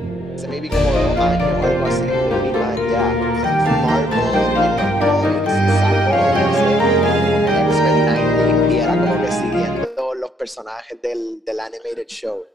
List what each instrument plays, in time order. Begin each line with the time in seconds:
Already playing: violin section A#3, marimba F4
0.01 double bass section F1, tuba F1, cello section F2
0.48 viola section C4 C5, violin section A5
0.71 double bass section A#1, tuba A#1, cello section D3, french horn section D4, violin section A#4, flute D5, oboe D5, marimba D5, concert bass drum, crash
0.94 cello section D#3, violin section A#3 F4 C5, bassoon A#3, french horn section D#4, clarinet F4, flute D#5, marimba D#5, oboe D#5
1.16 cello section F3, violin section A#3 F4 D5, bassoon A#3, french horn section F4, clarinet F4, oboe F5, marimba F5, flute F5
1.40 double bass section F1, tuba F1, cello section D3, french horn section D4, viola section F4, violin section A#4, flute D5, marimba D5, oboe D5
1.62 cello section C3, bassoon A#3, violin section A#3 F4 A4, french horn section C4, clarinet F4, marimba C5, flute C5, oboe C5
1.85 cello section A#2, bassoon A#3, french horn section A#3, violin section A#3 F4 G4, clarinet F4, flute A#4, marimba A#4, oboe A#4
2.08 tuba D2, double bass section D2, cello section C3, french horn section C4, viola section G4, violin section A4, flute C5, marimba C5, oboe C5
2.31 cello section G2, french horn section G3, bassoon A#3, violin section A#3 D#4 F4, clarinet F4, marimba G4, flute G4, oboe G4
2.54 cello section A2, french horn section A3, bassoon A#3, violin section A#3 F4, clarinet F4, marimba A4, flute A4, oboe A4
2.76 double bass section D2, tuba D2, cello section A#2, french horn section A#3, violin section F4, viola section F4, flute A#4, marimba A#4, oboe A#4
2.98 violin section A#3 F4, bassoon A#3, clarinet F4, viola section G4
3.21 bassoon A#3, violin section A#3 F4, clarinet F4, viola section A4
3.43 double bass section D#2, tuba D#2, cello section G3, viola section G4, french horn section G4, violin section D#5, oboe G5, flute G5, marimba G5
3.65 cello section A3, bassoon A#3, violin section A#3 D#4 F5, clarinet D#4, french horn section A4, marimba A5, flute A5, oboe A5
3.88 cello section A#3, bassoon A#3, violin section A#3 D#4 G5, clarinet D#4, french horn section A#4, oboe A#5, flute A#5, marimba A#5
4.10 double bass section A#1, tuba A#1, cello section A3, french horn section A4, viola section C5, violin section F5, flute A5, marimba A5, oboe A5
4.33 cello section G3, bassoon A#3, violin section A#3 D#4 D#5, clarinet D#4, french horn section G4, flute G5, marimba G5, oboe G5
4.55 cello section F3, violin section A#3 D#4 D5, bassoon A#3, clarinet D#4, french horn section F4, flute F5, marimba F5, oboe F5
4.78 tuba G1, double bass section G2, cello section G3, french horn section G4, viola section A#4, violin section D#5, flute G5, marimba G5, oboe G5
5.01 cello section D3, violin section A#3 D#4 A#4, bassoon A#3, french horn section D4, clarinet D#4, flute D5, oboe D5, marimba D5
5.23 cello section D#3, violin section A#3 D#4 C5, bassoon A#3, clarinet D#4, french horn section D#4, oboe D#5, flute D#5, marimba D#5
5.45 tuba G1, double bass section G2, cello section G3, french horn section G4, viola section A4, violin section D#5, flute G5, marimba G5, oboe G5
5.68 bassoon A#3, violin section A#3 D#4, clarinet D#4, viola section G4
5.91 bassoon A#3, violin section A#3 D#4, clarinet D#4, viola section A#4
6.12 tuba F1, double bass section F2, cello section F3, bassoon G#3, clarinet C#4, french horn section F4, viola section C#5, violin section C#5, flute F5, oboe F5, marimba F5
6.34 cello section G3, violin section G#3 C#4 D#5, french horn section G4, flute G5, marimba G5, oboe G5
6.57 cello section G#3, violin section G#3 C#4 F5, french horn section G#4, flute G#5, marimba G#5, oboe G#5
6.79 tuba F1, double bass section F2, cello section A#3, viola section G#4, french horn section A#4, violin section G5, flute A#5, marimba A#5, oboe A#5
7.02 violin section G#3 C#4 F5, cello section G#3, french horn section G#4, flute G#5, marimba G#5, oboe G#5
7.26 violin section G#3 C#4
7.47 double bass section D#2, tuba D#2, bassoon G3, cello section G3, clarinet D#4, french horn section G4, viola section A#4, violin section D#5, marimba G5, flute G5, oboe G5
7.69 violin section G3 D#4 G5, cello section A#3, french horn section A#4, flute A#5, marimba A#5, oboe A#5
7.94 violin section G3 D#4
8.15 double bass section A#1, tuba A#1, cello section D#3, french horn section D#4, violin section A#4, viola section C5, flute D#5, marimba D#5, oboe D#5
8.38 violin section G3 D#4, viola section A#4
8.61 violin section G3 D#4, viola section G4
8.83 tuba C2, double bass section C2, cello section F3, bassoon G#3, violin section G#3 D#4 C#5, clarinet D#4, french horn section F4, viola section G#4, marimba F5, flute F5, oboe F5
9.06 cello section G3, french horn section G4, violin section D#5, flute G5, marimba G5, oboe G5
9.29 cello section G#3, french horn section G#4, violin section F5, marimba G#5, flute G#5, oboe G#5
9.53 double bass section C#2, tuba C#2, cello section F3, violin section G#3 F4 C#5, bassoon G#3, french horn section F4, clarinet F4, viola section G#4, marimba F5, flute F5, oboe F5
9.76 cello section C#3, french horn section C#4, violin section A#4, marimba C#5, flute C#5, oboe C#5